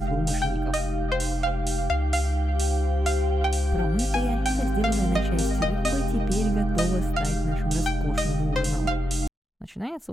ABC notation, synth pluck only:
X:1
M:4/4
L:1/16
Q:"Swing 16ths" 1/4=129
K:Fm
V:1 name="Synth pluck"
z3 g2 z e2 z c2 z f2 z2 | f z f z6 z f2 z g2 z | z3 a2 z g2 z f2 z e2 z2 | e z e z6 z e2 z f2 z |
z3 g2 z e2 z c2 z f2 z2 |]